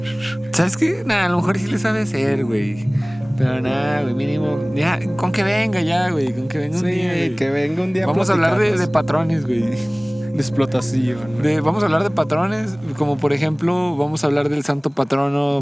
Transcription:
0, 0, Header, 1, 2, 480
1, 0, Start_track
1, 0, Key_signature, -5, "minor"
1, 0, Tempo, 909091
1, 18, Time_signature, 4, 2, 24, 8
1, 7677, End_track
2, 0, Start_track
2, 0, Title_t, "Tine electric piano"
2, 0, Program_c, 0, 4
2, 0, Control_c, 0, 64, 127
2, 0, Note_on_c, 0, 46, 82
2, 0, Note_on_c, 0, 56, 76
2, 0, Note_on_c, 0, 61, 78
2, 0, Note_on_c, 0, 72, 93
2, 670, Note_off_c, 0, 46, 0
2, 675, Note_off_c, 0, 56, 0
2, 680, Note_off_c, 0, 61, 0
2, 685, Note_off_c, 0, 72, 0
2, 723, Note_on_c, 0, 46, 72
2, 735, Note_on_c, 0, 56, 69
2, 743, Note_on_c, 0, 61, 72
2, 755, Note_on_c, 0, 65, 86
2, 1180, Note_off_c, 0, 46, 0
2, 1186, Note_off_c, 0, 56, 0
2, 1190, Note_off_c, 0, 61, 0
2, 1196, Note_off_c, 0, 65, 0
2, 1198, Note_on_c, 0, 46, 82
2, 1208, Note_on_c, 0, 56, 74
2, 1219, Note_on_c, 0, 61, 71
2, 1230, Note_on_c, 0, 63, 83
2, 1594, Note_on_c, 0, 77, 61
2, 1693, Note_off_c, 0, 77, 0
2, 1693, Note_on_c, 0, 73, 61
2, 1825, Note_off_c, 0, 73, 0
2, 1841, Note_on_c, 0, 70, 63
2, 1882, Note_off_c, 0, 46, 0
2, 1888, Note_off_c, 0, 56, 0
2, 1893, Note_off_c, 0, 61, 0
2, 1898, Note_off_c, 0, 63, 0
2, 1929, Note_on_c, 0, 46, 105
2, 1940, Note_on_c, 0, 56, 84
2, 1945, Control_c, 0, 64, 0
2, 1949, Note_on_c, 0, 61, 93
2, 1960, Note_on_c, 0, 72, 112
2, 2024, Control_c, 0, 64, 127
2, 2066, Note_off_c, 0, 70, 0
2, 2280, Note_off_c, 0, 46, 0
2, 2285, Note_off_c, 0, 56, 0
2, 2290, Note_off_c, 0, 61, 0
2, 2295, Note_off_c, 0, 72, 0
2, 2310, Note_on_c, 0, 46, 75
2, 2319, Note_on_c, 0, 56, 66
2, 2329, Note_on_c, 0, 61, 74
2, 2341, Note_on_c, 0, 72, 93
2, 2633, Note_off_c, 0, 46, 0
2, 2637, Note_off_c, 0, 56, 0
2, 2643, Note_off_c, 0, 61, 0
2, 2649, Note_off_c, 0, 72, 0
2, 2650, Note_on_c, 0, 46, 70
2, 2659, Note_on_c, 0, 56, 65
2, 2670, Note_on_c, 0, 61, 62
2, 2683, Note_on_c, 0, 72, 75
2, 3553, Note_off_c, 0, 46, 0
2, 3558, Note_off_c, 0, 56, 0
2, 3563, Note_off_c, 0, 61, 0
2, 3569, Note_off_c, 0, 72, 0
2, 4213, Note_on_c, 0, 46, 78
2, 4223, Note_on_c, 0, 56, 67
2, 4234, Note_on_c, 0, 61, 65
2, 4245, Note_on_c, 0, 72, 79
2, 4545, Note_off_c, 0, 46, 0
2, 4550, Note_off_c, 0, 56, 0
2, 4555, Note_off_c, 0, 61, 0
2, 4561, Note_off_c, 0, 72, 0
2, 4564, Note_on_c, 0, 46, 75
2, 4574, Note_on_c, 0, 56, 65
2, 4585, Note_on_c, 0, 60, 55
2, 4595, Note_on_c, 0, 72, 73
2, 4618, Note_on_c, 0, 61, 67
2, 4621, Note_off_c, 0, 60, 0
2, 5020, Note_off_c, 0, 46, 0
2, 5026, Note_off_c, 0, 56, 0
2, 5036, Note_off_c, 0, 72, 0
2, 5046, Note_on_c, 0, 46, 69
2, 5048, Note_off_c, 0, 61, 0
2, 5059, Note_on_c, 0, 56, 72
2, 5068, Note_on_c, 0, 61, 65
2, 5078, Note_on_c, 0, 72, 82
2, 5502, Note_off_c, 0, 46, 0
2, 5508, Note_off_c, 0, 56, 0
2, 5513, Note_off_c, 0, 61, 0
2, 5518, Note_off_c, 0, 72, 0
2, 5526, Note_on_c, 0, 46, 62
2, 5537, Note_on_c, 0, 56, 60
2, 5548, Note_on_c, 0, 61, 55
2, 5557, Note_on_c, 0, 72, 73
2, 5710, Note_off_c, 0, 46, 0
2, 5717, Note_on_c, 0, 46, 66
2, 5752, Note_off_c, 0, 56, 0
2, 5758, Note_on_c, 0, 56, 62
2, 5768, Note_off_c, 0, 61, 0
2, 5772, Note_off_c, 0, 72, 0
2, 5784, Control_c, 0, 64, 0
2, 5801, Note_on_c, 0, 61, 64
2, 5845, Note_on_c, 0, 72, 73
2, 5887, Control_c, 0, 64, 127
2, 7307, Note_off_c, 0, 46, 0
2, 7349, Note_off_c, 0, 56, 0
2, 7391, Note_off_c, 0, 61, 0
2, 7435, Note_off_c, 0, 72, 0
2, 7677, End_track
0, 0, End_of_file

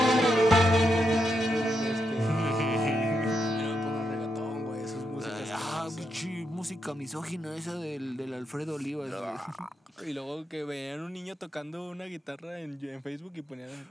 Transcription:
0, 0, Header, 1, 4, 480
1, 0, Start_track
1, 0, Tempo, 571429
1, 434, Time_signature, 5, 2, 24, 8
1, 10194, End_track
2, 0, Start_track
2, 0, Title_t, "Sitar"
2, 0, Program_c, 0, 104
2, 0, Note_on_c, 0, 59, 105
2, 68, Note_on_c, 0, 69, 42
2, 179, Note_off_c, 0, 59, 0
2, 183, Note_on_c, 0, 57, 89
2, 290, Note_off_c, 0, 69, 0
2, 300, Note_on_c, 0, 69, 45
2, 412, Note_off_c, 0, 57, 0
2, 426, Note_on_c, 0, 57, 87
2, 531, Note_off_c, 0, 69, 0
2, 4062, Note_off_c, 0, 57, 0
2, 10194, End_track
3, 0, Start_track
3, 0, Title_t, "Tanpura"
3, 0, Program_c, 1, 104
3, 0, Note_on_c, 1, 45, 73
3, 0, Note_on_c, 1, 50, 64
3, 0, Note_on_c, 1, 57, 66
3, 436, Note_off_c, 1, 50, 0
3, 436, Note_on_c, 1, 50, 67
3, 900, Note_off_c, 1, 57, 0
3, 900, Note_on_c, 1, 57, 69
3, 1348, Note_off_c, 1, 57, 0
3, 1348, Note_on_c, 1, 57, 71
3, 1816, Note_off_c, 1, 45, 0
3, 1819, Note_on_c, 1, 45, 67
3, 2272, Note_off_c, 1, 50, 0
3, 2272, Note_on_c, 1, 50, 66
3, 2716, Note_off_c, 1, 57, 0
3, 2719, Note_on_c, 1, 57, 66
3, 7825, Note_off_c, 1, 45, 0
3, 7846, Note_off_c, 1, 57, 0
3, 8278, Note_off_c, 1, 50, 0
3, 10194, End_track
4, 0, Start_track
4, 0, Title_t, "Tabla"
4, 196, Note_on_c, 9, 62, 88
4, 280, Note_off_c, 9, 62, 0
4, 434, Note_on_c, 9, 60, 109
4, 434, Note_on_c, 9, 64, 108
4, 518, Note_off_c, 9, 60, 0
4, 518, Note_off_c, 9, 64, 0
4, 10194, End_track
0, 0, End_of_file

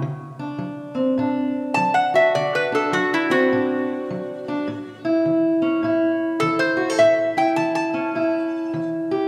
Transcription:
0, 0, Header, 1, 3, 480
1, 0, Start_track
1, 0, Tempo, 579710
1, 33, Time_signature, 4, 2, 24, 8
1, 7679, End_track
2, 0, Start_track
2, 0, Title_t, "Resonator guitar played with a steel bar"
2, 0, Program_c, 0, 25
2, 1443, Note_on_c, 0, 81, 96
2, 1608, Note_on_c, 0, 78, 86
2, 1616, Note_off_c, 0, 81, 0
2, 1778, Note_off_c, 0, 78, 0
2, 1783, Note_on_c, 0, 76, 85
2, 1942, Note_off_c, 0, 76, 0
2, 1945, Note_on_c, 0, 74, 86
2, 2108, Note_off_c, 0, 74, 0
2, 2112, Note_on_c, 0, 71, 81
2, 2271, Note_off_c, 0, 71, 0
2, 2275, Note_on_c, 0, 69, 80
2, 2428, Note_on_c, 0, 66, 84
2, 2432, Note_off_c, 0, 69, 0
2, 2589, Note_off_c, 0, 66, 0
2, 2598, Note_on_c, 0, 64, 82
2, 2743, Note_on_c, 0, 66, 84
2, 2755, Note_off_c, 0, 64, 0
2, 4159, Note_off_c, 0, 66, 0
2, 5298, Note_on_c, 0, 69, 92
2, 5458, Note_on_c, 0, 72, 92
2, 5463, Note_off_c, 0, 69, 0
2, 5778, Note_off_c, 0, 72, 0
2, 5784, Note_on_c, 0, 76, 98
2, 6101, Note_off_c, 0, 76, 0
2, 6108, Note_on_c, 0, 79, 86
2, 6259, Note_off_c, 0, 79, 0
2, 6262, Note_on_c, 0, 81, 88
2, 6409, Note_off_c, 0, 81, 0
2, 6419, Note_on_c, 0, 81, 89
2, 7357, Note_off_c, 0, 81, 0
2, 7679, End_track
3, 0, Start_track
3, 0, Title_t, "Steel-string acoustic guitar"
3, 0, Program_c, 1, 25
3, 18, Note_on_c, 1, 50, 77
3, 326, Note_on_c, 1, 62, 60
3, 471, Note_off_c, 1, 50, 0
3, 484, Note_on_c, 1, 54, 60
3, 784, Note_on_c, 1, 60, 58
3, 945, Note_off_c, 1, 54, 0
3, 973, Note_on_c, 1, 45, 64
3, 981, Note_off_c, 1, 62, 0
3, 984, Note_on_c, 1, 62, 60
3, 1430, Note_off_c, 1, 45, 0
3, 1465, Note_on_c, 1, 54, 61
3, 1771, Note_on_c, 1, 66, 69
3, 1916, Note_off_c, 1, 54, 0
3, 1922, Note_off_c, 1, 60, 0
3, 1931, Note_off_c, 1, 62, 0
3, 1949, Note_on_c, 1, 50, 80
3, 2254, Note_on_c, 1, 62, 64
3, 2398, Note_off_c, 1, 50, 0
3, 2421, Note_on_c, 1, 54, 64
3, 2731, Note_on_c, 1, 60, 58
3, 2875, Note_off_c, 1, 54, 0
3, 2911, Note_off_c, 1, 62, 0
3, 2917, Note_on_c, 1, 45, 62
3, 2921, Note_on_c, 1, 62, 59
3, 3363, Note_off_c, 1, 45, 0
3, 3398, Note_on_c, 1, 54, 67
3, 3699, Note_off_c, 1, 62, 0
3, 3711, Note_on_c, 1, 62, 64
3, 3843, Note_off_c, 1, 54, 0
3, 3855, Note_off_c, 1, 60, 0
3, 3865, Note_off_c, 1, 62, 0
3, 3871, Note_on_c, 1, 45, 78
3, 3878, Note_off_c, 1, 66, 0
3, 4179, Note_on_c, 1, 64, 65
3, 4320, Note_off_c, 1, 45, 0
3, 4352, Note_on_c, 1, 52, 62
3, 4653, Note_on_c, 1, 61, 58
3, 4800, Note_off_c, 1, 52, 0
3, 4825, Note_on_c, 1, 45, 66
3, 4833, Note_off_c, 1, 64, 0
3, 4837, Note_on_c, 1, 64, 60
3, 5275, Note_off_c, 1, 45, 0
3, 5318, Note_on_c, 1, 52, 65
3, 5604, Note_on_c, 1, 66, 72
3, 5709, Note_off_c, 1, 66, 0
3, 5709, Note_on_c, 1, 69, 54
3, 5762, Note_off_c, 1, 52, 0
3, 5774, Note_off_c, 1, 61, 0
3, 5786, Note_on_c, 1, 45, 79
3, 5799, Note_off_c, 1, 69, 0
3, 6099, Note_off_c, 1, 64, 0
3, 6102, Note_on_c, 1, 64, 61
3, 6235, Note_off_c, 1, 45, 0
3, 6270, Note_on_c, 1, 52, 64
3, 6572, Note_on_c, 1, 61, 59
3, 6717, Note_off_c, 1, 52, 0
3, 6749, Note_on_c, 1, 45, 61
3, 6751, Note_off_c, 1, 64, 0
3, 6755, Note_on_c, 1, 64, 57
3, 7195, Note_off_c, 1, 45, 0
3, 7233, Note_on_c, 1, 52, 66
3, 7546, Note_on_c, 1, 67, 66
3, 7677, Note_off_c, 1, 52, 0
3, 7679, Note_off_c, 1, 61, 0
3, 7679, Note_off_c, 1, 64, 0
3, 7679, Note_off_c, 1, 67, 0
3, 7679, End_track
0, 0, End_of_file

